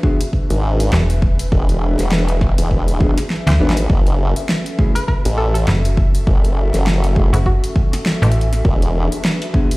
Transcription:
Already playing: analog synth pad D4 F#4 G#4 B4 E5
0.03 clean electric guitar B3 D4 F#4 G#4, kick
0.21 closed hi-hat
0.33 kick
0.50 wobble bass G#1, closed hi-hat
0.80 closed hi-hat
0.92 fm bass E1, snare
1.10 closed hi-hat
1.22 kick
1.39 closed hi-hat
1.52 wobble bass E1, kick
1.69 closed hi-hat
1.99 wobble bass E1, snare, closed hi-hat
2.12 snare
2.29 closed hi-hat
2.41 kick, snare
2.58 wobble bass E1, closed hi-hat
2.71 kick
2.88 closed hi-hat
3.00 clean electric guitar B3 D4 F#4 G#4, kick
3.18 snare, closed hi-hat
3.30 snare
3.47 fm bass D2, snare, closed hi-hat
3.60 wobble bass G#1, clean electric guitar B3 D4 F#4 B4
3.70 snare
3.77 closed hi-hat
3.90 wobble bass F#1, analog synth pad C#4, kick
4.07 closed hi-hat
4.15 analog synth pad F#4
4.27 analog synth pad A4
4.36 closed hi-hat
4.49 snare
4.66 closed hi-hat
4.79 clean electric guitar A3 C#4 E4 G#4, kick
4.95 synth pluck B4, closed hi-hat
5.08 synth pluck B4, kick
5.25 wobble bass A1, closed hi-hat
5.38 synth pluck A4
5.54 synth pluck A4, closed hi-hat
5.68 fm bass F#1, snare
5.85 closed hi-hat
5.97 kick
6.15 closed hi-hat
6.27 wobble bass F#1, kick
6.45 closed hi-hat
6.73 wobble bass F#1, snare, closed hi-hat
6.87 snare
7.04 closed hi-hat
7.16 clean electric guitar A3 C#4 E4 G#4, kick
7.33 fm bass F#1, synth pluck F#4, closed hi-hat
7.46 synth pluck F#4, kick
7.64 closed hi-hat
7.76 kick
7.93 snare, closed hi-hat
8.06 snare
8.22 fm bass A1, closed hi-hat
8.32 closed hi-hat
8.41 closed hi-hat
8.53 snare, closed hi-hat
8.65 wobble bass E1, analog synth pad D4, kick
8.82 closed hi-hat
8.87 analog synth pad G#4
8.93 analog synth pad B4
9.12 closed hi-hat
9.25 snare
9.42 closed hi-hat
9.53 clean electric guitar B3 D4 F#4 G#4, kick
9.71 closed hi-hat

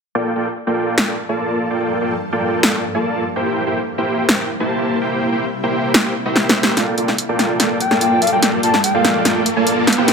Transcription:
0.15 ambient pad G2 F3 A#3 A4, supersaw synth A#3 F4 A4 D5 G5
0.36 supersaw synth A#3 F4 A4 D5 G5
0.67 supersaw synth A#3 F4 A4 D5 G5
0.98 supersaw synth A#3 F4 A4 D5 G5, finger snap, snare
1.29 supersaw synth A#3 F4 A4 D5 A5
1.70 supersaw synth A#3 F4 A4 D5 G5
1.80 supersaw synth A#3 F4 A4 D5 G5
2.01 supersaw synth A#3 F4 A4 D5 G5
2.32 supersaw synth A#3 F4 A4 D5 G5
2.63 supersaw synth A#3 F4 A4 D5 G5, finger snap, snare
2.95 supersaw synth A#3 F4 A4 D5 A5
3.25 ambient pad C3 G3 E4
3.36 supersaw synth A#3 E4 G4 C5 G5
3.46 supersaw synth A#3 E4 G4 C5 G5
3.67 supersaw synth A#3 E4 G4 C5 G5
3.98 supersaw synth A#3 E4 G4 C5 G5
4.29 supersaw synth A#3 E4 G4 C5 G5, finger snap, snare
4.60 supersaw synth A#3 E4 G4 C5 A5
5.01 supersaw synth A#3 E4 G4 C5 G5
5.12 supersaw synth A#3 E4 G4 C5 G5
5.32 supersaw synth A#3 E4 G4 C5 G5
5.63 supersaw synth A#3 E4 G4 C5 G5
5.94 supersaw synth A#3 E4 G4 C5 G5, finger snap, snare
6.26 supersaw synth A#3 E4 G4 C5 E5
6.36 snare
6.49 snare
6.56 supersaw synth A#3 E4 G4 C5 E5
6.63 snare
6.77 ambient pad G2 F3 A#3 A4, supersaw synth A#3 F4 A4 D5 G5, snare, closed hi-hat, riser
6.98 supersaw synth A#3 F4 A4 D5 G5, closed hi-hat
7.08 snare
7.18 closed hi-hat
7.29 supersaw synth A#3 F4 A4 D5 G5
7.39 snare, closed hi-hat
7.60 supersaw synth A#3 F4 A4 D5 G5, snare, closed hi-hat
7.80 soft synth lead G5, closed hi-hat
7.91 supersaw synth A#3 F4 A4 D5 A5, snare
8.01 soft synth lead G5, closed hi-hat
8.22 soft synth lead F5, closed hi-hat
8.27 closed hi-hat
8.32 supersaw synth A#3 F4 A4 D5 G5, soft synth lead G5
8.43 supersaw synth A#3 F4 A4 D5 G5, soft synth lead G5, snare, closed hi-hat
8.63 supersaw synth A#3 F4 A4 D5 G5, soft synth lead A5, closed hi-hat
8.74 snare
8.84 soft synth lead G5, closed hi-hat
8.94 supersaw synth A#3 F4 A4 D5 G5, soft synth lead F5
9.05 snare, closed hi-hat
9.25 supersaw synth A#3 F4 A4 D5 G5, snare, closed hi-hat
9.46 closed hi-hat
9.57 supersaw synth A#3 F4 A4 D5 A5
9.67 closed hi-hat
9.87 snare, closed hi-hat
9.93 closed hi-hat
9.98 supersaw synth A#3 E4 G4 C5 G5
10.08 supersaw synth A#3 E4 G4 C5 G5, snare, closed hi-hat

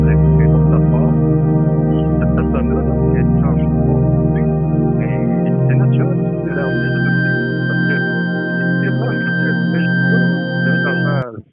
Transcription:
Already playing: ambient pad C#2 C3 F3 A#3 D#4 G4, synth drone D#3 A#3
6.42 glass harmonica G6

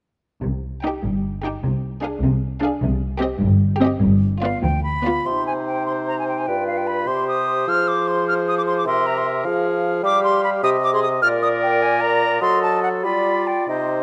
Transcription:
0.43 double bass section C2, cello section C3
0.83 viola section D#4, violin section G4 G5
1.04 double bass section G1, cello section G2
1.43 viola section D#4, violin section G4 G5
1.63 double bass section C2, cello section C3
2.02 viola section D4, violin section G#4 F5
2.22 double bass section C2, cello section C3
2.62 viola section D4, violin section G#4 F5
2.81 double bass section C2, cello section C3
3.21 viola section C4, violin section G4 D#5
3.41 double bass section G1, cello section G2
3.80 viola section C4, violin section G4 D#5
4.01 double bass section G1, cello section G2
4.41 viola section B3, violin section F4 D5, flute F5
4.62 cello section D2, double bass section D2, flute G5
4.84 flute B5
5.05 viola section B3, violin section F4 D5
5.26 bassoon C3, clarinet D#4, oboe C5, flute C6
5.47 flute G#5
5.67 flute G5
5.86 flute C6
6.08 flute A#5
6.19 flute G#5
6.28 flute G5
6.39 flute G#5
6.47 bassoon G2, clarinet F4, oboe B4, flute G5
6.67 flute F5
6.78 flute G5
6.87 flute B5
7.07 bassoon C3, clarinet G4, oboe C5, flute C6
7.28 flute D#6
7.67 bassoon F3, clarinet G#4, flute F6
7.88 flute D6
8.08 flute C6
8.28 flute F6
8.48 flute D#6
8.58 flute D6
8.67 flute C6
8.78 flute D6
8.86 bassoon C3, clarinet A#4, oboe E5, flute C6
9.07 flute A#5
9.18 flute C6
9.45 bassoon F3, clarinet G#4, oboe F5
10.03 bassoon G3, clarinet G4, oboe F5, flute D6
10.24 flute C6
10.44 flute B5
10.63 bassoon C3, clarinet G4, oboe D#5, flute D#6
10.84 flute D6
10.93 clarinet G#4, flute C6
11.03 flute D#6
11.22 bassoon A#2, clarinet A#4, oboe D5, flute F6
11.42 flute D#6
11.63 flute G5
11.82 flute G#5
12.01 flute A#5
12.42 bassoon F#3, clarinet A4, oboe D#5, flute C6
12.63 flute A5
12.83 flute F#5
13.03 bassoon G3, clarinet F4, oboe D5, flute B5
13.47 flute G5
13.68 bassoon C3, clarinet D#4, oboe C5, flute D#5

